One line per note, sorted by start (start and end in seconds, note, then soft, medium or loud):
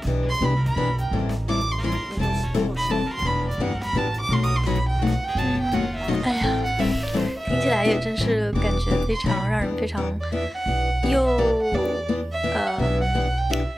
0.05 0.33 B1 medium
0.05 0.27 E3 medium
0.05 0.28 B3 medium
0.05 0.28 D4 medium
0.05 0.28 G4 medium
0.29 0.46 C6 loud
0.41 0.71 C2 medium
0.41 0.52 E3 loud
0.41 0.53 B3 medium
0.41 0.53 D4 medium
0.41 0.53 G4 medium
0.41 0.65 B5 loud
0.67 0.98 B5 medium
0.76 1.06 B1 medium
0.76 0.88 E3 medium
0.76 0.88 B3 medium
0.76 0.88 D4 medium
0.76 0.88 G4 medium
1.01 1.12 G5 medium
1.11 1.96 A1 medium
1.11 1.33 E3 medium
1.11 1.34 G3 medium
1.11 1.34 C4 medium
1.11 1.34 E4 medium
1.11 1.34 A4 medium
1.48 1.59 E3 medium
1.48 1.59 G3 medium
1.48 1.59 C4 loud
1.48 1.59 E4 loud
1.48 1.59 A4 loud
1.48 1.73 D6 loud
1.72 1.84 C6 loud
1.84 1.94 E3 medium
1.84 1.95 G3 medium
1.84 1.95 C4 medium
1.84 1.95 E4 loud
1.84 1.95 A4 medium
1.84 2.17 C6 medium
2.17 3.02 E1 medium
2.17 2.40 E3 medium
2.17 2.40 G3 medium
2.17 2.40 C4 medium
2.17 2.40 E4 medium
2.17 2.40 A4 medium
2.17 2.33 A5 loud
2.54 2.65 E3 medium
2.54 2.65 G3 medium
2.54 2.65 C4 loud
2.54 2.65 E4 loud
2.54 2.66 A4 loud
2.77 2.92 B5 loud
2.89 3.00 E3 medium
2.89 3.00 G3 medium
2.89 3.01 C4 medium
2.89 3.01 E4 medium
2.89 3.01 A4 medium
2.89 3.12 A5 medium
3.13 3.28 C6 loud
3.22 3.51 E1 medium
3.22 3.46 E3 medium
3.22 3.46 B3 medium
3.22 3.46 D4 medium
3.22 3.46 G4 medium
3.27 3.47 B5 loud
3.49 3.63 D5 medium
3.58 3.89 G1 medium
3.58 3.71 E3 medium
3.58 3.71 B3 medium
3.58 3.71 D4 loud
3.58 3.71 G4 loud
3.58 3.82 F#5 medium
3.83 3.99 B5 loud
3.93 4.24 A1 medium
3.93 4.06 E3 medium
3.93 4.06 B3 medium
3.93 4.06 D4 medium
3.93 4.07 G4 loud
3.98 4.18 A5 loud
4.20 4.34 D6 loud
4.29 5.14 B1 medium
4.29 4.52 B2 medium
4.29 4.52 F#3 medium
4.29 4.52 A3 medium
4.29 4.52 D#4 medium
4.29 4.52 F#4 medium
4.33 4.45 C6 loud
4.44 4.58 D#6 loud
4.56 4.68 C6 medium
4.66 4.77 B2 medium
4.66 4.77 F#3 loud
4.66 4.77 A3 medium
4.66 4.77 D#4 loud
4.66 4.77 F#4 loud
4.66 4.88 B5 loud
4.88 5.04 G5 medium
5.02 5.12 B2 medium
5.02 5.13 F#3 medium
5.02 5.13 A3 medium
5.02 5.13 D#4 medium
5.02 5.13 F#4 loud
5.02 5.26 F#5 medium
5.25 5.40 G5 loud
5.35 6.20 F#1 medium
5.35 5.58 B2 medium
5.35 5.58 F#3 medium
5.35 5.58 A3 medium
5.35 5.58 D#4 medium
5.35 5.58 F#4 medium
5.35 5.59 A5 loud
5.61 5.76 G5 loud
5.73 5.83 B2 loud
5.73 5.83 F#3 medium
5.73 5.83 A3 medium
5.73 5.84 D#4 medium
5.73 5.84 F#4 loud
5.73 5.95 F#5 medium
5.96 6.11 E5 loud
6.08 6.18 B2 medium
6.08 6.19 F#3 loud
6.08 6.19 A3 medium
6.08 6.19 D#4 loud
6.08 6.19 F#4 loud
6.08 6.32 D#5 medium
6.30 6.44 F#5 loud
6.41 7.26 A1 medium
6.41 6.64 E3 medium
6.41 6.64 G3 medium
6.41 6.64 C4 medium
6.41 6.64 E4 medium
6.41 6.64 A4 medium
6.41 6.64 G5 loud
6.64 6.82 F#5 loud
6.79 6.89 E3 medium
6.79 6.89 G3 medium
6.79 6.90 C4 medium
6.79 6.90 E4 loud
6.79 6.90 A4 loud
6.79 7.04 E5 medium
7.03 7.18 D5 medium
7.13 7.24 E3 loud
7.13 7.25 G3 medium
7.13 7.25 C4 medium
7.13 7.25 E4 medium
7.13 7.25 A4 loud
7.13 7.37 C5 medium
7.38 8.17 E5 loud
7.47 8.04 E1 medium
7.47 7.70 E3 medium
7.47 7.70 B3 medium
7.47 7.71 D4 medium
7.47 7.71 G4 medium
7.85 7.96 E3 loud
7.85 7.96 B3 loud
7.85 7.96 D4 loud
7.85 7.96 G4 loud
8.18 8.47 A1 loud
8.18 8.31 E3 medium
8.18 8.31 G3 loud
8.18 8.31 C4 medium
8.18 8.31 E4 loud
8.18 8.31 A4 medium
8.53 9.10 E1 loud
8.53 8.76 E3 medium
8.53 8.76 B3 medium
8.53 8.76 D4 medium
8.53 8.76 G4 medium
8.53 9.08 D6 medium
8.90 9.01 E3 medium
8.90 9.01 B3 loud
8.90 9.02 D4 loud
8.90 9.02 G4 loud
9.13 9.25 C6 loud
9.24 9.53 B1 medium
9.24 9.36 B2 medium
9.24 9.37 F#3 loud
9.24 9.37 A3 medium
9.24 9.37 D#4 loud
9.24 9.37 F#4 loud
9.24 9.40 B5 loud
9.59 10.45 E2 medium
9.59 9.82 E3 medium
9.59 9.82 B3 medium
9.59 9.82 D4 medium
9.59 9.83 G4 medium
9.97 10.08 E3 medium
9.97 10.08 B3 medium
9.97 10.08 D4 medium
9.97 10.08 G4 medium
10.20 10.32 D5 medium
10.32 10.43 E3 medium
10.32 10.43 B3 medium
10.32 10.43 D4 medium
10.32 10.43 G4 medium
10.32 10.53 E5 medium
10.55 11.21 F#5 loud
10.66 11.51 B1 medium
10.66 10.88 E3 medium
10.66 10.88 B3 medium
10.66 10.88 D4 medium
10.66 10.88 G4 medium
11.03 11.14 E3 medium
11.03 11.14 B3 loud
11.03 11.14 D4 medium
11.03 11.14 G4 medium
11.27 11.41 E5 medium
11.38 11.49 E3 medium
11.38 11.49 B3 medium
11.38 11.49 D4 medium
11.38 11.49 G4 loud
11.38 11.60 D5 medium
11.62 11.76 F#5 medium
11.72 12.57 E2 medium
11.72 11.94 E3 medium
11.72 11.94 B3 medium
11.72 11.94 D4 medium
11.72 11.95 G4 medium
11.72 12.09 D5 medium
12.09 12.20 E3 medium
12.09 12.20 B3 medium
12.09 12.20 D4 medium
12.09 12.20 G4 loud
12.32 12.68 E5 loud
12.43 12.55 E3 medium
12.43 12.55 B3 medium
12.43 12.55 D4 loud
12.43 12.55 G4 loud
12.67 12.80 F#5 loud
12.78 13.63 B1 medium
12.78 13.00 E3 medium
12.78 13.00 B3 medium
12.78 13.00 D4 medium
12.78 13.00 G4 medium
12.78 13.00 E5 loud
13.01 13.40 F#5 loud
13.15 13.26 E3 medium
13.15 13.26 B3 medium
13.15 13.26 D4 medium
13.15 13.26 G4 loud
13.38 13.53 G5 medium
13.50 13.61 E3 medium
13.50 13.61 B3 medium
13.50 13.61 D4 medium
13.50 13.61 G4 medium
13.50 13.77 E5 medium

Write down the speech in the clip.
那都是过程。嗯，哎呀，听起来也真是感觉非常让人非常又嗯、